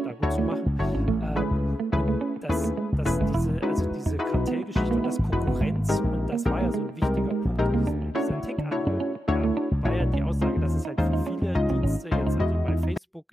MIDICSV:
0, 0, Header, 1, 6, 480
1, 0, Start_track
1, 0, Tempo, 566038
1, 913, Time_signature, 4, 2, 24, 8
1, 11003, End_track
2, 0, Start_track
2, 0, Title_t, "Analog polysynth"
2, 0, Program_c, 0, 90
2, 190, Note_on_c, 0, 57, 103
2, 192, Note_on_c, 0, 62, 94
2, 193, Note_on_c, 0, 64, 96
2, 195, Note_on_c, 0, 66, 91
2, 197, Note_on_c, 0, 73, 115
2, 529, Note_off_c, 0, 57, 0
2, 530, Note_off_c, 0, 62, 0
2, 531, Note_off_c, 0, 64, 0
2, 532, Note_off_c, 0, 66, 0
2, 533, Note_off_c, 0, 73, 0
2, 670, Note_on_c, 0, 57, 84
2, 672, Note_on_c, 0, 62, 80
2, 673, Note_on_c, 0, 64, 73
2, 676, Note_on_c, 0, 66, 73
2, 677, Note_on_c, 0, 73, 96
2, 912, Note_off_c, 0, 57, 0
2, 913, Note_off_c, 0, 62, 0
2, 913, Note_off_c, 0, 64, 0
2, 915, Note_off_c, 0, 66, 0
2, 915, Note_off_c, 0, 73, 0
2, 1150, Note_on_c, 0, 57, 92
2, 1153, Note_on_c, 0, 61, 87
2, 1155, Note_on_c, 0, 64, 81
2, 1156, Note_on_c, 0, 68, 84
2, 1158, Note_on_c, 0, 71, 108
2, 1490, Note_off_c, 0, 57, 0
2, 1491, Note_off_c, 0, 61, 0
2, 1492, Note_off_c, 0, 64, 0
2, 1492, Note_off_c, 0, 68, 0
2, 1493, Note_off_c, 0, 71, 0
2, 1630, Note_on_c, 0, 57, 93
2, 1633, Note_on_c, 0, 61, 85
2, 1633, Note_on_c, 0, 64, 85
2, 1636, Note_on_c, 0, 68, 82
2, 1637, Note_on_c, 0, 71, 107
2, 1969, Note_off_c, 0, 57, 0
2, 1971, Note_off_c, 0, 61, 0
2, 1971, Note_off_c, 0, 64, 0
2, 1972, Note_off_c, 0, 68, 0
2, 1973, Note_off_c, 0, 71, 0
2, 2113, Note_on_c, 0, 57, 95
2, 2114, Note_on_c, 0, 61, 83
2, 2116, Note_on_c, 0, 64, 84
2, 2117, Note_on_c, 0, 68, 86
2, 2119, Note_on_c, 0, 71, 104
2, 2451, Note_off_c, 0, 57, 0
2, 2452, Note_off_c, 0, 61, 0
2, 2453, Note_off_c, 0, 64, 0
2, 2453, Note_off_c, 0, 68, 0
2, 2454, Note_off_c, 0, 71, 0
2, 2589, Note_on_c, 0, 57, 100
2, 2591, Note_on_c, 0, 61, 93
2, 2593, Note_on_c, 0, 64, 93
2, 2594, Note_on_c, 0, 68, 91
2, 2596, Note_on_c, 0, 71, 111
2, 2831, Note_off_c, 0, 57, 0
2, 2832, Note_off_c, 0, 61, 0
2, 2833, Note_off_c, 0, 64, 0
2, 2834, Note_off_c, 0, 68, 0
2, 2835, Note_off_c, 0, 71, 0
2, 3071, Note_on_c, 0, 56, 93
2, 3073, Note_on_c, 0, 63, 86
2, 3075, Note_on_c, 0, 64, 89
2, 3077, Note_on_c, 0, 66, 84
2, 3078, Note_on_c, 0, 71, 100
2, 3410, Note_off_c, 0, 56, 0
2, 3411, Note_off_c, 0, 63, 0
2, 3412, Note_off_c, 0, 64, 0
2, 3413, Note_off_c, 0, 66, 0
2, 3414, Note_off_c, 0, 71, 0
2, 3552, Note_on_c, 0, 56, 100
2, 3554, Note_on_c, 0, 63, 94
2, 3556, Note_on_c, 0, 64, 89
2, 3557, Note_on_c, 0, 66, 94
2, 3559, Note_on_c, 0, 71, 111
2, 3891, Note_off_c, 0, 56, 0
2, 3891, Note_off_c, 0, 63, 0
2, 3892, Note_off_c, 0, 64, 0
2, 3893, Note_off_c, 0, 66, 0
2, 3894, Note_off_c, 0, 71, 0
2, 4032, Note_on_c, 0, 56, 106
2, 4035, Note_on_c, 0, 63, 97
2, 4036, Note_on_c, 0, 64, 95
2, 4037, Note_on_c, 0, 66, 91
2, 4040, Note_on_c, 0, 71, 115
2, 4371, Note_off_c, 0, 56, 0
2, 4372, Note_off_c, 0, 63, 0
2, 4372, Note_off_c, 0, 64, 0
2, 4373, Note_off_c, 0, 66, 0
2, 4374, Note_off_c, 0, 71, 0
2, 4513, Note_on_c, 0, 56, 90
2, 4514, Note_on_c, 0, 63, 80
2, 4515, Note_on_c, 0, 64, 76
2, 4518, Note_on_c, 0, 66, 80
2, 4518, Note_on_c, 0, 71, 96
2, 4753, Note_off_c, 0, 56, 0
2, 4754, Note_off_c, 0, 63, 0
2, 4754, Note_off_c, 0, 64, 0
2, 4756, Note_off_c, 0, 66, 0
2, 4756, Note_off_c, 0, 71, 0
2, 4991, Note_on_c, 0, 56, 93
2, 4993, Note_on_c, 0, 60, 87
2, 4995, Note_on_c, 0, 63, 84
2, 4996, Note_on_c, 0, 67, 88
2, 4998, Note_on_c, 0, 70, 105
2, 5330, Note_off_c, 0, 56, 0
2, 5331, Note_off_c, 0, 60, 0
2, 5332, Note_off_c, 0, 63, 0
2, 5333, Note_off_c, 0, 67, 0
2, 5333, Note_off_c, 0, 70, 0
2, 5473, Note_on_c, 0, 56, 94
2, 5475, Note_on_c, 0, 60, 82
2, 5476, Note_on_c, 0, 63, 84
2, 5477, Note_on_c, 0, 67, 84
2, 5479, Note_on_c, 0, 70, 107
2, 5811, Note_off_c, 0, 56, 0
2, 5812, Note_off_c, 0, 60, 0
2, 5813, Note_off_c, 0, 63, 0
2, 5813, Note_off_c, 0, 67, 0
2, 5814, Note_off_c, 0, 70, 0
2, 5950, Note_on_c, 0, 56, 88
2, 5951, Note_on_c, 0, 60, 80
2, 5953, Note_on_c, 0, 63, 83
2, 5955, Note_on_c, 0, 67, 82
2, 5956, Note_on_c, 0, 70, 102
2, 6289, Note_off_c, 0, 56, 0
2, 6290, Note_off_c, 0, 60, 0
2, 6291, Note_off_c, 0, 63, 0
2, 6292, Note_off_c, 0, 67, 0
2, 6292, Note_off_c, 0, 70, 0
2, 6431, Note_on_c, 0, 56, 107
2, 6433, Note_on_c, 0, 60, 94
2, 6435, Note_on_c, 0, 63, 96
2, 6436, Note_on_c, 0, 67, 90
2, 6437, Note_on_c, 0, 70, 108
2, 6672, Note_off_c, 0, 56, 0
2, 6673, Note_off_c, 0, 60, 0
2, 6674, Note_off_c, 0, 63, 0
2, 6675, Note_off_c, 0, 67, 0
2, 6675, Note_off_c, 0, 70, 0
2, 6908, Note_on_c, 0, 57, 95
2, 6911, Note_on_c, 0, 62, 92
2, 6912, Note_on_c, 0, 64, 85
2, 6915, Note_on_c, 0, 66, 89
2, 6916, Note_on_c, 0, 73, 105
2, 7249, Note_off_c, 0, 57, 0
2, 7250, Note_off_c, 0, 62, 0
2, 7250, Note_off_c, 0, 64, 0
2, 7252, Note_off_c, 0, 66, 0
2, 7253, Note_off_c, 0, 73, 0
2, 7388, Note_on_c, 0, 57, 104
2, 7390, Note_on_c, 0, 62, 90
2, 7392, Note_on_c, 0, 64, 95
2, 7392, Note_on_c, 0, 66, 90
2, 7395, Note_on_c, 0, 73, 107
2, 7728, Note_off_c, 0, 57, 0
2, 7729, Note_off_c, 0, 62, 0
2, 7731, Note_off_c, 0, 64, 0
2, 7731, Note_off_c, 0, 66, 0
2, 7732, Note_off_c, 0, 73, 0
2, 7867, Note_on_c, 0, 57, 108
2, 7869, Note_on_c, 0, 62, 99
2, 7870, Note_on_c, 0, 64, 98
2, 7873, Note_on_c, 0, 66, 98
2, 7873, Note_on_c, 0, 73, 112
2, 8208, Note_off_c, 0, 57, 0
2, 8209, Note_off_c, 0, 62, 0
2, 8209, Note_off_c, 0, 64, 0
2, 8211, Note_off_c, 0, 66, 0
2, 8211, Note_off_c, 0, 73, 0
2, 8350, Note_on_c, 0, 57, 85
2, 8351, Note_on_c, 0, 62, 78
2, 8353, Note_on_c, 0, 64, 82
2, 8355, Note_on_c, 0, 66, 81
2, 8356, Note_on_c, 0, 73, 94
2, 8592, Note_off_c, 0, 57, 0
2, 8593, Note_off_c, 0, 62, 0
2, 8593, Note_off_c, 0, 64, 0
2, 8594, Note_off_c, 0, 66, 0
2, 8595, Note_off_c, 0, 73, 0
2, 8830, Note_on_c, 0, 56, 93
2, 8831, Note_on_c, 0, 61, 86
2, 8833, Note_on_c, 0, 63, 83
2, 8835, Note_on_c, 0, 65, 84
2, 8836, Note_on_c, 0, 72, 104
2, 9170, Note_off_c, 0, 56, 0
2, 9170, Note_off_c, 0, 61, 0
2, 9171, Note_off_c, 0, 63, 0
2, 9172, Note_off_c, 0, 65, 0
2, 9172, Note_off_c, 0, 72, 0
2, 9308, Note_on_c, 0, 56, 95
2, 9309, Note_on_c, 0, 61, 82
2, 9312, Note_on_c, 0, 63, 82
2, 9313, Note_on_c, 0, 65, 85
2, 9314, Note_on_c, 0, 72, 100
2, 9648, Note_off_c, 0, 56, 0
2, 9649, Note_off_c, 0, 61, 0
2, 9650, Note_off_c, 0, 63, 0
2, 9651, Note_off_c, 0, 65, 0
2, 9651, Note_off_c, 0, 72, 0
2, 9791, Note_on_c, 0, 56, 91
2, 9793, Note_on_c, 0, 61, 86
2, 9794, Note_on_c, 0, 63, 84
2, 9795, Note_on_c, 0, 65, 87
2, 9797, Note_on_c, 0, 75, 99
2, 10130, Note_off_c, 0, 56, 0
2, 10131, Note_off_c, 0, 61, 0
2, 10132, Note_off_c, 0, 63, 0
2, 10132, Note_off_c, 0, 65, 0
2, 10133, Note_off_c, 0, 75, 0
2, 10271, Note_on_c, 0, 56, 99
2, 10273, Note_on_c, 0, 61, 97
2, 10274, Note_on_c, 0, 63, 92
2, 10275, Note_on_c, 0, 65, 93
2, 10278, Note_on_c, 0, 72, 108
2, 10500, Note_off_c, 0, 56, 0
2, 10510, Note_on_c, 0, 56, 93
2, 10512, Note_on_c, 0, 64, 78
2, 10513, Note_off_c, 0, 61, 0
2, 10514, Note_off_c, 0, 63, 0
2, 10514, Note_off_c, 0, 65, 0
2, 10514, Note_on_c, 0, 66, 85
2, 10516, Note_off_c, 0, 72, 0
2, 10516, Note_on_c, 0, 75, 97
2, 10849, Note_off_c, 0, 56, 0
2, 10850, Note_off_c, 0, 64, 0
2, 10852, Note_off_c, 0, 66, 0
2, 10853, Note_off_c, 0, 75, 0
2, 11003, End_track
3, 0, Start_track
3, 0, Title_t, "Clean electric guitar"
3, 0, Program_c, 1, 27
3, 323, Note_on_c, 1, 57, 78
3, 414, Note_off_c, 1, 57, 0
3, 436, Note_on_c, 1, 61, 89
3, 538, Note_off_c, 1, 61, 0
3, 803, Note_on_c, 1, 61, 76
3, 894, Note_off_c, 1, 61, 0
3, 915, Note_on_c, 1, 57, 96
3, 1017, Note_off_c, 1, 57, 0
3, 1155, Note_on_c, 1, 56, 76
3, 1258, Note_off_c, 1, 56, 0
3, 1523, Note_on_c, 1, 57, 75
3, 1613, Note_off_c, 1, 57, 0
3, 1763, Note_on_c, 1, 57, 71
3, 1854, Note_off_c, 1, 57, 0
3, 1874, Note_on_c, 1, 61, 85
3, 1977, Note_off_c, 1, 61, 0
3, 2240, Note_on_c, 1, 57, 81
3, 2332, Note_off_c, 1, 57, 0
3, 2353, Note_on_c, 1, 56, 77
3, 2456, Note_off_c, 1, 56, 0
3, 2721, Note_on_c, 1, 56, 79
3, 2812, Note_off_c, 1, 56, 0
3, 2835, Note_on_c, 1, 64, 87
3, 2938, Note_off_c, 1, 64, 0
3, 3075, Note_on_c, 1, 61, 82
3, 3178, Note_off_c, 1, 61, 0
3, 3443, Note_on_c, 1, 63, 70
3, 3533, Note_off_c, 1, 63, 0
3, 3682, Note_on_c, 1, 63, 76
3, 3773, Note_off_c, 1, 63, 0
3, 3795, Note_on_c, 1, 59, 93
3, 3898, Note_off_c, 1, 59, 0
3, 4162, Note_on_c, 1, 58, 78
3, 4253, Note_off_c, 1, 58, 0
3, 4275, Note_on_c, 1, 59, 93
3, 4378, Note_off_c, 1, 59, 0
3, 4642, Note_on_c, 1, 59, 73
3, 4733, Note_off_c, 1, 59, 0
3, 4758, Note_on_c, 1, 56, 88
3, 4859, Note_off_c, 1, 56, 0
3, 4995, Note_on_c, 1, 55, 81
3, 5098, Note_off_c, 1, 55, 0
3, 5362, Note_on_c, 1, 58, 73
3, 5453, Note_off_c, 1, 58, 0
3, 5603, Note_on_c, 1, 58, 76
3, 5694, Note_off_c, 1, 58, 0
3, 5716, Note_on_c, 1, 56, 87
3, 5818, Note_off_c, 1, 56, 0
3, 6082, Note_on_c, 1, 55, 77
3, 6173, Note_off_c, 1, 55, 0
3, 6195, Note_on_c, 1, 56, 80
3, 6298, Note_off_c, 1, 56, 0
3, 6562, Note_on_c, 1, 58, 82
3, 6653, Note_off_c, 1, 58, 0
3, 6675, Note_on_c, 1, 62, 88
3, 6778, Note_off_c, 1, 62, 0
3, 6914, Note_on_c, 1, 61, 87
3, 7017, Note_off_c, 1, 61, 0
3, 7281, Note_on_c, 1, 62, 69
3, 7372, Note_off_c, 1, 62, 0
3, 7521, Note_on_c, 1, 62, 78
3, 7613, Note_off_c, 1, 62, 0
3, 7634, Note_on_c, 1, 61, 93
3, 7737, Note_off_c, 1, 61, 0
3, 8001, Note_on_c, 1, 57, 80
3, 8093, Note_off_c, 1, 57, 0
3, 8114, Note_on_c, 1, 62, 94
3, 8217, Note_off_c, 1, 62, 0
3, 8481, Note_on_c, 1, 62, 75
3, 8573, Note_off_c, 1, 62, 0
3, 8595, Note_on_c, 1, 61, 94
3, 8698, Note_off_c, 1, 61, 0
3, 8833, Note_on_c, 1, 60, 78
3, 8937, Note_off_c, 1, 60, 0
3, 9201, Note_on_c, 1, 63, 74
3, 9292, Note_off_c, 1, 63, 0
3, 9441, Note_on_c, 1, 63, 76
3, 9533, Note_off_c, 1, 63, 0
3, 9553, Note_on_c, 1, 61, 86
3, 9657, Note_off_c, 1, 61, 0
3, 9920, Note_on_c, 1, 60, 79
3, 10012, Note_off_c, 1, 60, 0
3, 10035, Note_on_c, 1, 61, 77
3, 10137, Note_off_c, 1, 61, 0
3, 10401, Note_on_c, 1, 63, 79
3, 10493, Note_off_c, 1, 63, 0
3, 10755, Note_on_c, 1, 63, 72
3, 10858, Note_off_c, 1, 63, 0
3, 10882, Note_on_c, 1, 63, 65
3, 10973, Note_off_c, 1, 63, 0
3, 11003, End_track
4, 0, Start_track
4, 0, Title_t, "Slap bass"
4, 0, Program_c, 2, 36
4, 194, Note_on_c, 2, 38, 92
4, 378, Note_off_c, 2, 38, 0
4, 561, Note_on_c, 2, 37, 95
4, 648, Note_off_c, 2, 37, 0
4, 674, Note_on_c, 2, 30, 104
4, 772, Note_off_c, 2, 30, 0
4, 799, Note_on_c, 2, 32, 89
4, 886, Note_off_c, 2, 32, 0
4, 913, Note_on_c, 2, 33, 107
4, 1195, Note_off_c, 2, 33, 0
4, 1281, Note_on_c, 2, 37, 92
4, 1465, Note_off_c, 2, 37, 0
4, 1633, Note_on_c, 2, 37, 102
4, 1818, Note_off_c, 2, 37, 0
4, 2113, Note_on_c, 2, 39, 92
4, 2297, Note_off_c, 2, 39, 0
4, 2480, Note_on_c, 2, 37, 90
4, 2567, Note_off_c, 2, 37, 0
4, 2593, Note_on_c, 2, 28, 103
4, 2691, Note_off_c, 2, 28, 0
4, 2722, Note_on_c, 2, 30, 89
4, 2808, Note_off_c, 2, 30, 0
4, 2834, Note_on_c, 2, 28, 113
4, 3018, Note_off_c, 2, 28, 0
4, 3203, Note_on_c, 2, 40, 98
4, 3289, Note_off_c, 2, 40, 0
4, 3442, Note_on_c, 2, 40, 102
4, 3528, Note_off_c, 2, 40, 0
4, 3681, Note_on_c, 2, 35, 95
4, 3767, Note_off_c, 2, 35, 0
4, 4033, Note_on_c, 2, 34, 95
4, 4218, Note_off_c, 2, 34, 0
4, 4400, Note_on_c, 2, 32, 94
4, 4487, Note_off_c, 2, 32, 0
4, 4515, Note_on_c, 2, 28, 93
4, 4612, Note_off_c, 2, 28, 0
4, 4642, Note_on_c, 2, 30, 89
4, 4728, Note_off_c, 2, 30, 0
4, 4754, Note_on_c, 2, 32, 117
4, 5036, Note_off_c, 2, 32, 0
4, 5122, Note_on_c, 2, 34, 93
4, 5306, Note_off_c, 2, 34, 0
4, 5474, Note_on_c, 2, 34, 89
4, 5658, Note_off_c, 2, 34, 0
4, 5953, Note_on_c, 2, 36, 98
4, 6138, Note_off_c, 2, 36, 0
4, 6319, Note_on_c, 2, 34, 92
4, 6406, Note_off_c, 2, 34, 0
4, 6433, Note_on_c, 2, 34, 91
4, 6531, Note_off_c, 2, 34, 0
4, 6560, Note_on_c, 2, 36, 92
4, 6647, Note_off_c, 2, 36, 0
4, 6670, Note_on_c, 2, 38, 110
4, 6856, Note_off_c, 2, 38, 0
4, 7040, Note_on_c, 2, 50, 106
4, 7127, Note_off_c, 2, 50, 0
4, 7278, Note_on_c, 2, 50, 100
4, 7366, Note_off_c, 2, 50, 0
4, 7519, Note_on_c, 2, 42, 103
4, 7606, Note_off_c, 2, 42, 0
4, 7873, Note_on_c, 2, 38, 91
4, 8057, Note_off_c, 2, 38, 0
4, 8238, Note_on_c, 2, 37, 89
4, 8326, Note_off_c, 2, 37, 0
4, 8352, Note_on_c, 2, 33, 107
4, 8450, Note_off_c, 2, 33, 0
4, 8480, Note_on_c, 2, 35, 86
4, 8567, Note_off_c, 2, 35, 0
4, 8592, Note_on_c, 2, 37, 111
4, 8874, Note_off_c, 2, 37, 0
4, 8960, Note_on_c, 2, 39, 100
4, 9145, Note_off_c, 2, 39, 0
4, 9313, Note_on_c, 2, 39, 91
4, 9497, Note_off_c, 2, 39, 0
4, 9682, Note_on_c, 2, 41, 99
4, 9768, Note_off_c, 2, 41, 0
4, 9796, Note_on_c, 2, 37, 97
4, 9893, Note_off_c, 2, 37, 0
4, 9922, Note_on_c, 2, 36, 92
4, 10008, Note_off_c, 2, 36, 0
4, 10035, Note_on_c, 2, 32, 99
4, 10132, Note_off_c, 2, 32, 0
4, 10274, Note_on_c, 2, 36, 97
4, 10371, Note_off_c, 2, 36, 0
4, 10400, Note_on_c, 2, 37, 79
4, 10487, Note_off_c, 2, 37, 0
4, 10514, Note_on_c, 2, 40, 101
4, 10698, Note_off_c, 2, 40, 0
4, 10755, Note_on_c, 2, 40, 94
4, 10939, Note_off_c, 2, 40, 0
4, 11003, End_track
5, 0, Start_track
5, 0, Title_t, "Muted clean electric guitar strokes"
5, 83, Note_on_c, 9, 29, 46
5, 168, Note_off_c, 9, 29, 0
5, 677, Note_on_c, 9, 29, 45
5, 762, Note_off_c, 9, 29, 0
5, 1042, Note_on_c, 9, 29, 48
5, 1127, Note_off_c, 9, 29, 0
5, 1637, Note_on_c, 9, 29, 46
5, 1721, Note_off_c, 9, 29, 0
5, 2003, Note_on_c, 9, 29, 45
5, 2088, Note_off_c, 9, 29, 0
5, 2595, Note_on_c, 9, 29, 45
5, 2680, Note_off_c, 9, 29, 0
5, 2962, Note_on_c, 9, 29, 45
5, 3047, Note_off_c, 9, 29, 0
5, 3556, Note_on_c, 9, 29, 45
5, 3640, Note_off_c, 9, 29, 0
5, 3923, Note_on_c, 9, 29, 46
5, 4008, Note_off_c, 9, 29, 0
5, 4516, Note_on_c, 9, 29, 46
5, 4600, Note_off_c, 9, 29, 0
5, 4882, Note_on_c, 9, 29, 44
5, 4967, Note_off_c, 9, 29, 0
5, 5477, Note_on_c, 9, 29, 47
5, 5562, Note_off_c, 9, 29, 0
5, 5843, Note_on_c, 9, 29, 46
5, 5928, Note_off_c, 9, 29, 0
5, 6435, Note_on_c, 9, 29, 44
5, 6520, Note_off_c, 9, 29, 0
5, 6802, Note_on_c, 9, 29, 46
5, 6887, Note_off_c, 9, 29, 0
5, 7395, Note_on_c, 9, 29, 49
5, 7480, Note_off_c, 9, 29, 0
5, 7762, Note_on_c, 9, 29, 46
5, 7847, Note_off_c, 9, 29, 0
5, 8356, Note_on_c, 9, 29, 46
5, 8440, Note_off_c, 9, 29, 0
5, 8722, Note_on_c, 9, 29, 47
5, 8807, Note_off_c, 9, 29, 0
5, 9315, Note_on_c, 9, 29, 44
5, 9400, Note_off_c, 9, 29, 0
5, 9682, Note_on_c, 9, 29, 46
5, 9766, Note_off_c, 9, 29, 0
5, 10275, Note_on_c, 9, 29, 44
5, 10360, Note_off_c, 9, 29, 0
5, 10642, Note_on_c, 9, 29, 44
5, 10727, Note_off_c, 9, 29, 0
5, 11003, End_track
6, 0, Start_track
6, 0, Title_t, "Muted slap bass strokes"
6, 3316, Note_on_c, 9, 29, 49
6, 3400, Note_off_c, 9, 29, 0
6, 7152, Note_on_c, 9, 29, 54
6, 7236, Note_off_c, 9, 29, 0
6, 11003, End_track
0, 0, End_of_file